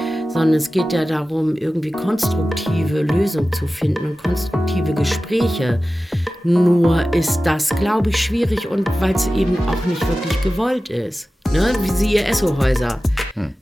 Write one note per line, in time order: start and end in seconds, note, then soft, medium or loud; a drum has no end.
0.00 0.32 A#3 medium
0.00 0.32 D#4 medium
0.00 0.32 F#4 loud
0.35 0.55 A#3 medium
0.35 0.56 D#4 medium
0.35 0.56 F#4 medium
0.78 0.99 A#3 medium
0.78 0.99 D#4 medium
0.78 0.99 F#4 medium
1.94 2.14 A#3 medium
1.94 2.14 D#4 medium
1.94 2.14 F#4 medium
2.22 2.58 E2 loud
2.22 2.62 G#3 medium
2.22 2.63 E4 medium
2.22 2.63 F#4 loud
2.52 cross-stick medium
2.66 2.90 F#2 medium
2.66 2.86 G#3 medium
2.66 2.86 E4 medium
2.66 2.87 F#4 medium
3.09 3.21 E2 medium
3.09 3.30 G#3 medium
3.09 3.30 E4 medium
3.09 3.30 F#4 medium
3.09 cross-stick medium
3.38 3.73 E2 loud
3.53 cross-stick medium
3.81 3.93 F#2 medium
3.96 cross-stick medium
4.24 4.48 B1 medium
4.24 4.45 G#3 medium
4.24 4.45 E4 medium
4.24 4.45 F#4 medium
4.24 cross-stick loud
4.53 4.89 E2 loud
4.53 4.93 G#3 medium
4.53 4.93 E4 medium
4.53 4.93 F#4 loud
4.96 5.20 D#2 medium
4.96 5.17 G#3 medium
4.96 5.17 E4 medium
4.96 5.17 F#4 medium
5.11 cross-stick medium
5.40 5.52 D#2 medium
5.40 5.60 G#3 medium
5.40 5.60 E4 medium
5.40 5.61 F#4 medium
5.69 6.04 E2 loud
6.12 6.24 E2 medium
6.27 cross-stick medium
6.55 6.76 G#3 medium
6.55 6.76 E4 medium
6.55 6.76 F#4 medium
6.84 7.20 C#2 loud
6.84 7.24 C#4 medium
6.84 7.24 D#4 medium
6.84 7.24 F4 loud
6.84 riser medium
7.13 cross-stick medium
7.27 7.51 D#2 medium
7.27 7.48 C#4 medium
7.27 7.48 D#4 medium
7.27 7.48 F4 medium
7.71 7.83 C#2 medium
7.71 7.91 C#4 medium
7.71 7.91 D#4 medium
7.71 7.91 F4 medium
7.71 cross-stick medium
8.00 8.35 C#2 loud
8.14 cross-stick medium
8.43 8.55 C#2 medium
8.57 cross-stick medium
8.86 9.10 C#2 medium
8.86 9.06 C#4 medium
8.86 9.07 D#4 medium
8.86 9.07 F4 medium
8.86 cross-stick medium
9.15 9.50 F#1 loud
9.15 9.55 A#3 medium
9.15 9.55 D#4 medium
9.15 9.55 F#4 loud
9.58 9.82 F1 medium
9.58 9.78 A#3 medium
9.58 9.79 D#4 medium
9.58 9.79 F#4 medium
9.73 cross-stick medium
10.01 10.13 F1 loud
10.01 10.22 A#3 medium
10.01 10.22 D#4 medium
10.01 10.22 F#4 medium
10.01 cross-stick medium
10.30 kick loud
10.30 snare medium
11.45 11.81 F1 loud
11.45 11.85 C4 loud
11.45 11.86 F4 medium
11.45 11.86 G#4 loud
11.45 kick loud
11.45 crash medium
11.45 impact medium
11.45 shaker medium
11.60 shaker medium
11.74 cross-stick medium
11.74 closed hi-hat medium
11.74 shaker soft
11.89 12.13 F#1 medium
11.89 12.09 C4 medium
11.89 12.09 F4 medium
11.89 12.09 G#4 medium
11.89 kick loud
11.89 shaker medium
12.03 shaker medium
12.18 shaker medium
12.32 12.44 F1 medium
12.32 12.53 C4 medium
12.32 12.53 F4 medium
12.32 12.53 G#4 medium
12.32 cross-stick loud
12.32 closed hi-hat medium
12.32 shaker medium
12.47 shaker medium
12.61 12.96 F1 loud
12.61 kick loud
12.61 shaker medium
12.76 cross-stick medium
12.76 shaker medium
12.90 closed hi-hat medium
12.90 shaker soft
13.05 13.16 G#1 medium
13.05 kick medium
13.05 shaker medium
13.19 cross-stick medium
13.19 clap medium
13.19 shaker medium